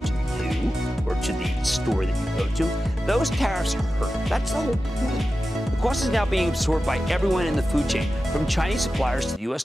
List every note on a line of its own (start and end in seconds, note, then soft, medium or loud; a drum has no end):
0.00 1.88 F#3 medium
0.00 1.88 D#4 medium
0.04 0.37 B3 loud
0.04 5.63 C#4 medium
0.04 0.37 D#4 medium
0.04 0.37 F#4 medium
0.04 0.37 D#5 loud
0.04 0.37 F#5 loud
0.04 kick loud
0.04 closed hi-hat medium
0.16 closed hi-hat soft
0.28 open hi-hat loud
0.39 0.72 B1 loud
0.39 0.72 B3 medium
0.39 0.72 D#4 medium
0.39 0.72 F#4 medium
0.39 0.72 D#5 medium
0.39 0.72 F#5 medium
0.39 cross-stick medium
0.39 closed hi-hat soft
0.51 kick loud
0.51 clap loud
0.51 closed hi-hat loud
0.63 closed hi-hat soft
0.74 1.07 B1 loud
0.74 0.91 B3 loud
0.74 0.91 D#4 medium
0.74 0.91 F#4 loud
0.74 0.91 D#5 medium
0.74 0.91 F#5 loud
0.74 open hi-hat loud
0.98 kick loud
0.98 closed hi-hat loud
1.10 1.54 B1 loud
1.10 1.54 B3 loud
1.10 1.54 D#4 medium
1.10 1.54 F#4 medium
1.10 1.54 D#5 medium
1.10 1.54 F#5 loud
1.10 closed hi-hat soft
1.21 open hi-hat loud
1.33 closed hi-hat soft
1.45 kick loud
1.45 clap loud
1.45 closed hi-hat medium
1.57 1.89 B1 medium
1.57 1.89 B3 medium
1.57 1.89 D#4 medium
1.57 1.89 F#4 medium
1.57 1.89 D#5 medium
1.57 1.89 F#5 medium
1.57 closed hi-hat soft
1.68 open hi-hat loud
1.80 closed hi-hat soft
1.92 2.25 A1 loud
1.92 2.24 A3 loud
1.92 5.63 A3 medium
1.92 2.24 C#4 medium
1.92 2.24 E4 medium
1.92 3.77 E4 medium
1.92 2.24 C#5 medium
1.92 2.24 E5 loud
1.92 kick loud
1.92 closed hi-hat medium
2.03 closed hi-hat soft
2.15 open hi-hat loud
2.27 2.60 A1 loud
2.27 2.59 A3 medium
2.27 2.59 C#4 medium
2.27 2.59 E4 medium
2.27 2.59 C#5 medium
2.27 2.59 E5 medium
2.27 cross-stick medium
2.27 closed hi-hat soft
2.39 kick loud
2.39 clap loud
2.39 closed hi-hat medium
2.50 closed hi-hat soft
2.62 2.95 A1 loud
2.62 2.78 A3 loud
2.62 2.78 C#4 medium
2.62 2.78 E4 medium
2.62 2.78 C#5 medium
2.62 2.78 E5 loud
2.62 open hi-hat loud
2.74 closed hi-hat soft
2.85 kick loud
2.85 closed hi-hat medium
2.97 3.42 A1 loud
2.97 3.41 A3 medium
2.97 3.41 C#4 medium
2.97 3.41 E4 medium
2.97 3.41 C#5 medium
2.97 3.41 E5 loud
2.97 cross-stick medium
2.97 closed hi-hat soft
3.09 open hi-hat loud
3.21 closed hi-hat soft
3.32 kick loud
3.32 clap loud
3.32 closed hi-hat medium
3.44 3.77 A1 medium
3.44 3.76 A3 medium
3.44 3.76 C#4 medium
3.44 3.76 E4 medium
3.44 3.76 C#5 medium
3.44 3.76 E5 medium
3.44 closed hi-hat soft
3.56 open hi-hat loud
3.67 cross-stick medium
3.67 closed hi-hat soft
3.79 4.12 A3 loud
3.79 4.12 C#4 medium
3.79 4.12 E4 medium
3.79 5.65 F#4 medium
3.79 4.12 C#5 medium
3.79 4.12 E5 loud
3.79 kick loud
3.79 closed hi-hat medium
3.91 closed hi-hat soft
4.03 open hi-hat loud
4.14 4.47 A1 loud
4.14 4.47 A3 medium
4.14 4.47 C#4 medium
4.14 4.47 E4 medium
4.14 4.47 C#5 medium
4.14 4.47 E5 medium
4.14 cross-stick medium
4.14 closed hi-hat soft
4.26 kick loud
4.26 clap loud
4.26 closed hi-hat medium
4.38 closed hi-hat soft
4.50 4.82 A1 medium
4.50 4.66 A3 loud
4.50 4.66 C#4 medium
4.50 4.66 E4 medium
4.50 4.66 C#5 medium
4.50 4.66 E5 loud
4.50 open hi-hat loud
4.61 closed hi-hat soft
4.73 kick loud
4.73 closed hi-hat medium
4.85 5.06 A1 loud
4.85 5.06 A3 medium
4.85 5.06 C#4 medium
4.85 5.06 E4 medium
4.85 5.06 C#5 medium
4.85 5.06 E5 loud
4.85 closed hi-hat soft
4.96 open hi-hat loud
5.08 5.29 A1 loud
5.08 5.29 A3 loud
5.08 5.29 C#4 medium
5.08 5.29 E4 medium
5.08 5.29 C#5 medium
5.08 5.29 F#5 loud
5.08 closed hi-hat soft
5.20 kick loud
5.20 clap loud
5.20 closed hi-hat medium
5.32 5.53 A2 medium
5.32 5.52 A3 medium
5.32 5.52 C#4 medium
5.32 5.52 E4 medium
5.32 5.52 C#5 medium
5.32 5.52 E5 medium
5.32 closed hi-hat soft
5.43 open hi-hat loud
5.55 5.64 A2 loud
5.55 5.64 A3 medium
5.55 5.64 C#4 medium
5.55 5.64 E4 medium
5.55 5.64 C#5 medium
5.55 5.64 E5 medium
5.55 closed hi-hat soft
5.67 6.00 E1 loud
5.67 9.36 E3 medium
5.67 5.99 G#3 loud
5.67 5.99 B3 medium
5.67 5.99 E4 medium
5.67 9.36 E4 medium
5.67 9.36 G#4 medium
5.67 5.99 B4 medium
5.67 7.52 B4 medium
5.67 5.99 E5 loud
5.67 kick loud
5.67 closed hi-hat medium
5.78 closed hi-hat soft
5.90 open hi-hat loud
6.02 6.35 E1 loud
6.02 6.34 G#3 medium
6.02 6.34 B3 medium
6.02 6.34 E4 medium
6.02 6.34 B4 medium
6.02 6.34 C#5 loud
6.02 6.34 C#5 medium
6.02 cross-stick medium
6.02 closed hi-hat soft
6.14 kick loud
6.14 clap loud
6.14 closed hi-hat medium
6.25 closed hi-hat soft
6.37 6.70 E1 loud
6.37 6.53 G#3 loud
6.37 6.53 B3 medium
6.37 6.53 E4 medium
6.37 6.53 B4 medium
6.37 6.53 E5 loud
6.37 6.54 E5 loud
6.37 open hi-hat loud
6.49 closed hi-hat soft
6.60 kick loud
6.60 closed hi-hat medium
6.72 7.17 E1 loud
6.72 7.16 G#3 medium
6.72 7.16 B3 medium
6.72 7.16 E4 medium
6.72 7.16 B4 medium
6.72 7.16 E5 loud
6.72 cross-stick medium
6.72 closed hi-hat soft
6.84 open hi-hat loud
6.96 closed hi-hat soft
7.07 kick loud
7.07 clap loud
7.07 closed hi-hat medium
7.19 7.52 E1 medium
7.19 7.51 G#3 medium
7.19 7.51 B3 medium
7.19 7.51 E4 medium
7.19 7.51 B4 medium
7.19 7.51 C#5 medium
7.19 closed hi-hat soft
7.31 open hi-hat loud
7.42 cross-stick medium
7.42 closed hi-hat soft
7.54 7.87 E1 loud
7.54 7.87 G#3 loud
7.54 7.87 B3 medium
7.54 7.87 E4 medium
7.54 7.87 B4 loud
7.54 9.36 C#5 medium
7.54 7.87 E5 loud
7.54 kick loud
7.54 closed hi-hat loud
7.66 closed hi-hat soft
7.78 open hi-hat loud
7.89 8.22 E1 loud
7.89 8.22 G#3 medium
7.89 8.22 B3 medium
7.89 8.22 E4 medium
7.89 8.22 B4 medium
7.89 8.22 C#5 medium
7.89 cross-stick medium
7.89 closed hi-hat soft
8.01 kick loud
8.01 clap loud
8.01 closed hi-hat medium
8.13 closed hi-hat soft
8.24 8.57 E1 loud
8.24 8.41 G#3 loud
8.24 8.41 B3 medium
8.24 8.41 E4 medium
8.24 8.41 B4 medium
8.24 8.41 E5 loud
8.24 open hi-hat loud
8.48 kick loud
8.48 closed hi-hat medium
8.60 9.04 E1 loud
8.60 9.04 G#3 medium
8.60 9.04 B3 medium
8.60 9.04 E4 medium
8.60 9.04 B4 medium
8.60 9.04 E5 loud
8.60 closed hi-hat soft
8.71 open hi-hat loud
8.83 closed hi-hat soft
8.95 kick loud
8.95 clap loud
8.95 closed hi-hat medium
9.07 9.36 E2 medium
9.07 9.36 G#3 medium
9.07 9.36 B3 medium
9.07 9.36 E4 medium
9.07 9.36 B4 medium
9.07 9.36 C#5 medium
9.07 closed hi-hat soft
9.18 open hi-hat loud
9.30 closed hi-hat soft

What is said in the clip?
to you or to the store that you go to. Those tariffs hurt. That's the whole point. The cost is now being absorbed by everyone in the food chain, from Chinese suppliers to U.S.